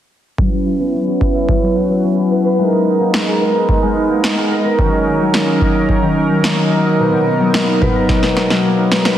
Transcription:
0.38 F#3 C#4 E4 B4, kick
0.52 F#3
0.66 E4
0.80 B3
0.93 C#4
1.07 F#4
1.21 B4, kick
1.35 E5
1.49 F#3, kick
1.62 F#3
1.76 E4
1.90 B3
2.04 C#4
2.17 F#4
2.31 B4
2.45 B4
2.58 G#3 B3 D#4 A#4
2.72 G#3
2.86 D#4
3.00 A#3
3.14 B3, snare
3.27 G#4
3.41 A#4
3.55 D#5
3.69 G#3, kick
3.82 G#3
3.96 D#4
4.10 A#3
4.24 B3, snare
4.37 G#4
4.51 A#4
4.65 A#4
4.79 D#3 F#3 C#4 D#4, kick
4.93 D#3
5.06 C#4
5.20 F#3
5.34 A#3, snare
5.47 D#4
5.61 D#5, kick
5.75 A#5
5.89 D#3, kick
6.02 D#3
6.16 C#4
6.30 F#3
6.44 A#3, snare
6.58 D#4
6.72 D#5
6.85 D#5
6.99 B2 B3
7.13 B2
7.26 B3
7.40 F#3
7.54 snare
7.68 D#4
7.81 B4, kick, mid tom
7.95 A#5
8.09 B2, kick, snare
8.23 B2, snare
8.37 B3, snare
8.50 F#3, snare
8.64 A#3
8.78 D#4
8.92 B4, snare
9.05 B4, snare

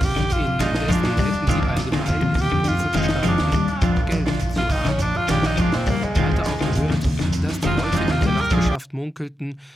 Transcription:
Already playing: A#1
0.01 kick, open hi-hat, low conga, shekere
0.05 G4
0.16 A#1 D3, muted clean electric guitar stroke, snare, closed hi-hat, high conga, shekere
0.30 F4, closed hi-hat, shekere
0.46 muted clean electric guitar stroke, high conga, shekere
0.59 A#1 G#3 D4 D#4 F4, muted clean electric guitar stroke, snare, closed hi-hat, high conga, shekere
0.73 muted clean electric guitar stroke, snare, closed hi-hat, shekere
0.88 F3 G#3 D4 F4, kick, snare, closed hi-hat, high conga, shekere
0.93 D4
1.03 A#2, snare, closed hi-hat, shekere
1.17 G3, muted clean electric guitar stroke, kick, open hi-hat, low conga, shekere
1.33 muted clean electric guitar stroke, muted fingered electric bass stroke, closed hi-hat, shekere
1.47 F1 D#3 G#3 C4 F4, kick, snare, closed hi-hat, shekere
1.63 kick, shekere
1.77 muted clean electric guitar stroke, snare, closed hi-hat, high conga, shekere
1.92 D3 G#3 C4 F4, muted fingered electric bass stroke, snare, closed hi-hat, shekere
2.06 D#2 F4, muted clean electric guitar stroke, closed hi-hat, shekere
2.21 C3, muted clean electric guitar stroke, high conga, shekere
2.34 kick, open hi-hat, low conga
2.38 G4, shekere
2.50 F2 D3, muted clean electric guitar stroke, closed hi-hat, shekere
2.64 closed hi-hat
2.68 F4, shekere
2.80 muted clean electric guitar stroke, closed hi-hat, high conga, shekere
2.93 F1 D#3 G#3 C4 F4, closed hi-hat, high conga, low conga
2.97 D#4, shekere
3.08 muted clean electric guitar stroke, snare, closed hi-hat, shekere
3.22 D#3 F3 G#3 C4 F4, closed hi-hat, high conga, low conga, shekere
3.28 D4
3.38 D#2, snare, closed hi-hat, shekere
3.52 G3, muted clean electric guitar stroke, kick, closed hi-hat, low conga, shekere
3.68 muted clean electric guitar stroke, closed hi-hat, shekere
3.81 A#1 F3 D4 F4, muted clean electric guitar stroke, kick, closed hi-hat, shekere
3.96 kick, closed hi-hat, shekere
4.10 muted clean electric guitar stroke, closed hi-hat, high conga, shekere
4.26 D3 D4 F4, snare, closed hi-hat, shekere
4.39 A#1, muted clean electric guitar stroke, closed hi-hat, shekere
4.55 F4, muted clean electric guitar stroke, snare, closed hi-hat, high conga, shekere
4.69 D#4, kick, open hi-hat, low conga, shekere
4.84 A#1 D3, muted clean electric guitar stroke, snare, closed hi-hat, shekere
4.89 C#4
4.99 D4, closed hi-hat, shekere
5.15 F4, muted clean electric guitar stroke, high conga, shekere
5.28 A#1 D#3 G#3 D4 F4 G4, snare, closed hi-hat, high conga, shekere
5.43 D#4, muted clean electric guitar stroke, snare, closed hi-hat, shekere
5.57 F3 G#3 D4 F4, kick, closed hi-hat, high conga, low conga, shekere
5.61 D4
5.72 A#2 C4, snare, closed hi-hat, shekere
5.86 G3 A#3, muted clean electric guitar stroke, kick, open hi-hat, low conga, shekere
6.02 G#3, muted clean electric guitar stroke, muted fingered electric bass stroke, closed hi-hat, shekere
6.15 F1 D#3 G#3 C4 F4, kick, closed hi-hat, shekere
6.31 kick, shekere
6.44 muted clean electric guitar stroke, snare, closed hi-hat, high conga, shekere
6.59 D3 G#3 C4 F4, muted fingered electric bass stroke, snare, closed hi-hat, shekere
6.73 muted clean electric guitar stroke, closed hi-hat, shekere
6.77 D#2
6.88 C3, muted clean electric guitar stroke, snare, high conga, shekere
7.03 kick, open hi-hat, low conga, shekere
7.18 F2 D3, muted clean electric guitar stroke, snare, closed hi-hat, shekere
7.33 closed hi-hat, shekere
7.48 muted clean electric guitar stroke, snare, closed hi-hat, high conga, shekere
7.63 F1 D#3 G#3 C4 F4, closed hi-hat, high conga, shekere
7.67 F4
7.77 muted clean electric guitar stroke, snare, closed hi-hat, shekere
7.84 D4
7.92 D#3 F3 G#3 C4 F4, closed hi-hat, high conga, shekere
7.98 D#4
8.07 D#2 F4, snare, closed hi-hat, shekere
8.21 G3, muted clean electric guitar stroke, kick, closed hi-hat, low conga, shekere
8.26 G4
8.37 A#4, muted clean electric guitar stroke, closed hi-hat, shekere
8.50 A#1 F3 G#3 D4 F4 G#4, kick, closed hi-hat, shekere
8.66 G4, kick, closed hi-hat, shekere

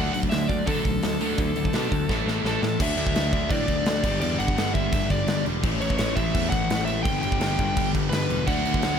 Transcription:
Already playing: D3 F#3 A3 D4 F#5
0.00 A3 D4
0.13 D2 D3 F#3 A3 F#5, open hi-hat
0.23 kick
0.30 D2 D3 F#3 A3 E5, snare, open hi-hat
0.48 D2 D3 F#3 A3 D5, kick, open hi-hat
0.66 D3 F#3 A3 D4 A4, kick, open hi-hat
0.85 B1 D3 F#3 A3, kick, open hi-hat
1.03 D2 D3 F#3 A3, snare, open hi-hat
1.21 D2 D3 F#3 A3 D4, open hi-hat
1.38 D2 D3 F#3 A3 D4, kick, open hi-hat
1.56 D2 D3 F#3 A3, open hi-hat
1.65 kick
1.73 B2 D3 F#3 A3 D4, snare, open hi-hat
1.91 D2 D3 F#3 A3, kick, open hi-hat
2.08 A1 A2 E3 A3, kick, snare
2.26 A1 A2 E3 A3, snare
2.44 A1 A2 E3 A3 A4, snare
2.61 A2 E3, snare
2.79 D2 D3 F#3 A3 D4 E5, kick, crash
2.97 D2, crash
3.07 kick
3.15 D2 D3 A3 D4, snare, crash
3.33 D2 D3 A3 D4, kick, crash
3.50 A2 D3 A3 D4 D5, kick, crash
3.68 D2, kick, crash
3.86 D2 D3 A3 D4, snare, crash
4.03 G1 G2 D3 G3 B3 D4, kick, crash
4.20 E2 G2 D3 G3 D5, crash
4.38 G1 F#5, crash
4.48 kick
4.57 G1 G2 D3 G3, snare, crash
4.74 G1 G2 D3 G3 E5, kick, crash
4.93 G1 G2 D3 G3, kick, crash
5.10 G1 D5, kick, crash
5.27 G1 G2 D3 G3, snare, crash
5.45 E1 G2 D3 G3, crash
5.63 A1 A2 E3 A3 C#4 E4, kick, crash
5.81 A1 C#5, crash
5.90 kick
5.98 A1 A2 E3 A3 C#5, snare, crash
6.16 A1 A2 E3 E5, kick, crash
6.20 A3
6.35 E2 A2 E3 A3, kick, crash
6.50 A1 F#5, kick, crash
6.70 A1 A2 E3 A3, snare, crash
6.85 A2 E3 A3 E5, crash
7.03 G1 G2 D3 G3 B3 G5, kick, crash
7.07 D4
7.22 G1 G5, crash
7.32 kick
7.40 G1 G2 D3 G3, snare, crash
7.58 G1 G2 D3 G3, kick, crash
7.76 G1 G2 D3 G3, kick, crash
7.95 G1, kick, crash
8.09 G1 G2 D3 G3 B4, snare, crash
8.30 E1 G2 D3 G3, crash
8.47 D2 D3 F#3 A3 D4 F#5, kick, crash
8.65 D2, crash
8.74 kick
8.82 D2 D3 A3 D4, snare, crash

